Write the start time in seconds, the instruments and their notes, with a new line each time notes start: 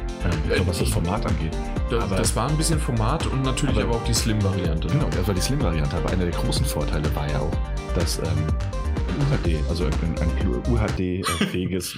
Already playing: sub bass F1, analog synth pad C3 F3 A3 F4, synth keys A3 C4 F4 C5
0.08 clean electric guitar C4 F4 A4, open hi-hat, shaker
0.20 sub bass G1, clean electric guitar C4 F4 A4, analog synth lead A4, shaker
0.32 analog synth lead A4, kick, snare, clap, closed hi-hat, shaker
0.44 sub bass F1, synth keys A3 C4 F4 C5, muted clean electric guitar stroke, shaker
0.56 sub bass F2, clean electric guitar C4 F4 A4, open hi-hat, shaker
0.68 synth keys A3 C4 F4 C5, analog synth lead G4, muted clean electric guitar stroke, shaker
0.80 muted clean electric guitar stroke, kick, closed hi-hat, shaker
0.92 sub bass F1, muted clean electric guitar stroke, clap, shaker
1.04 analog synth lead A4, open hi-hat, shaker
1.16 sub bass F1, synth keys A3 C4 F4 D5, muted clean electric guitar stroke, shaker
1.28 sub bass F2, analog synth lead C5, muted clean electric guitar stroke, kick, snare, clap, closed hi-hat, shaker
1.40 clean electric guitar C4 F4 A4, shaker
1.52 sub bass G1, analog synth pad D3 G3 A#3 G4, clean electric guitar A#3 D4 G4, synth keys A#3 D4 G4 D5, analog synth lead G4, open hi-hat, shaker
1.65 sub bass D1, shaker
1.76 sub bass G1, clean electric guitar A#3 D4 G4, analog synth lead C5, kick, closed hi-hat, shaker
1.88 shaker
2.00 clean electric guitar A#3 D4 G4, open hi-hat, shaker
2.12 sub bass F1, synth keys A#3 D4 G4 D5, clean electric guitar A#3 D4 G4, analog synth lead A#4, shaker
2.24 kick, snare, clap, closed hi-hat, shaker
2.36 muted clean electric guitar stroke, shaker
2.48 sub bass G1, clean electric guitar A#3 D4 G4, analog synth lead C5, open hi-hat, shaker
2.60 synth keys A#3 D4 G4 D5, muted clean electric guitar stroke, shaker
2.72 analog synth lead C5, muted clean electric guitar stroke, kick, closed hi-hat, shaker
2.84 muted clean electric guitar stroke, shaker
2.96 sub bass G1, analog synth lead D5, open hi-hat, shaker
3.08 muted clean electric guitar stroke, shaker
3.20 sub bass G2, synth keys A#3 D4 G4 D5, muted clean electric guitar stroke, kick, snare, clap, closed hi-hat, shaker
3.32 clean electric guitar A#3 D4 G4, shaker
3.44 sub bass G1, clean electric guitar A#3 D4 G4, analog synth lead C5, open hi-hat, shaker
3.56 sub bass D1, muted clean electric guitar stroke, shaker
3.68 sub bass G1, clean electric guitar A#3 D4 G4, analog synth lead C5, kick, closed hi-hat, shaker
3.80 synth keys A#3 D4 G4 D5, shaker
3.92 clean electric guitar A#3 D4 G4, open hi-hat, shaker
4.04 sub bass A#1, clean electric guitar A#3 D4 G4, analog synth lead A#4, shaker
4.16 analog synth lead C5, kick, snare, clap, closed hi-hat, shaker
4.28 sub bass G1, synth keys A#3 D4 G4 D5, muted clean electric guitar stroke, shaker
4.40 sub bass G2, clean electric guitar A#3 D4 G4, open hi-hat, shaker
4.52 synth keys A#3 D4 G4 C5, analog synth lead C5, muted clean electric guitar stroke, shaker
4.64 muted clean electric guitar stroke, kick, closed hi-hat, shaker
4.76 sub bass G1, muted clean electric guitar stroke, shaker
4.88 analog synth lead D5, open hi-hat, shaker
5.00 sub bass G1, synth keys A#3 D4 G4 D5, muted clean electric guitar stroke, shaker
5.12 sub bass G2, analog synth lead C5, muted clean electric guitar stroke, kick, snare, clap, closed hi-hat, shaker
5.24 clean electric guitar A#3 D4 G4, shaker
5.36 sub bass G1, clean electric guitar A#3 D4 G4, analog synth lead C5, open hi-hat, shaker
5.48 sub bass D1, muted clean electric guitar stroke, shaker
5.60 sub bass G1, clean electric guitar A#3 D4 G4, analog synth lead C5, kick, closed hi-hat, shaker
5.73 shaker
5.84 clean electric guitar A#3 D4 G4, open hi-hat, shaker
5.96 sub bass F1, synth keys A#3 D4 G4 D5, clean electric guitar A#3 D4 G4, analog synth lead A#4, shaker
6.09 kick, snare, clap, closed hi-hat, shaker
6.20 muted clean electric guitar stroke, shaker
6.32 sub bass G1, clean electric guitar A#3 D4 G4, analog synth lead C5, open hi-hat, shaker
6.44 synth keys A#3 D4 G4 C5, muted clean electric guitar stroke, shaker
6.56 analog synth lead C5, muted clean electric guitar stroke, kick, closed hi-hat, shaker
6.68 muted clean electric guitar stroke, shaker
6.81 sub bass G1, analog synth lead D5, open hi-hat, shaker
6.92 muted clean electric guitar stroke, shaker
7.04 sub bass G2, synth keys A#3 D4 G4 D5, muted clean electric guitar stroke, kick, snare, clap, closed hi-hat, shaker
7.16 clean electric guitar A#3 D4 G4, shaker
7.28 sub bass G1, clean electric guitar A#3 D4 G4, analog synth lead C5, open hi-hat, shaker
7.41 sub bass D1, muted clean electric guitar stroke, shaker
7.52 sub bass G1, clean electric guitar A#3 D4 G4, analog synth lead C5, kick, closed hi-hat, shaker
7.64 synth keys A#3 D4 G4 D5, shaker
7.76 clean electric guitar A#3 D4 G4, open hi-hat, shaker
7.88 sub bass A#1, clean electric guitar A#3 D4 G4, analog synth lead D5, shaker
8.00 analog synth lead A#4, kick, snare, clap, closed hi-hat, shaker
8.12 sub bass G1, synth keys A#3 D4 G4 D5, muted clean electric guitar stroke, shaker
8.24 sub bass G2, clean electric guitar A#3 D4 G4, open hi-hat, shaker
8.36 synth keys A#3 D4 G4 D5, analog synth lead D5, muted clean electric guitar stroke, shaker
8.48 muted clean electric guitar stroke, kick, closed hi-hat, shaker
8.61 sub bass G2, muted clean electric guitar stroke, clap, shaker
8.73 sub bass G1, analog synth lead C5, open hi-hat, shaker
8.85 sub bass D2, synth keys A#3 D4 G4 D5, muted clean electric guitar stroke, shaker
8.97 sub bass F1, analog synth lead A#4, muted clean electric guitar stroke, kick, snare, closed hi-hat, shaker
9.08 clean electric guitar A#3 D4 G4, snare, shaker
9.20 sub bass G1, clean electric guitar A#3 D4 G4, analog synth lead G4, snare, open hi-hat, shaker
9.33 sub bass G1, snare, shaker
9.44 sub bass C2, analog synth pad D#3 G3 C4 G4, analog synth lead C5, kick, closed hi-hat, crash, shaker
9.57 shaker
9.69 open hi-hat, shaker
9.80 sub bass A#1, synth keys G3 C4 D#4 C5, analog synth lead A#4, shaker
9.93 kick, snare, clap, closed hi-hat, shaker
10.05 shaker
10.17 sub bass C2, analog synth lead C5, open hi-hat, shaker
10.28 synth keys G3 C4 D#4 C5, shaker
10.41 analog synth lead C5, kick, closed hi-hat, shaker
10.53 shaker
10.64 sub bass C2, analog synth lead D#5, open hi-hat, shaker
10.77 shaker
10.88 sub bass C3, synth keys G3 C4 D#4 A4, kick, snare, clap, closed hi-hat, shaker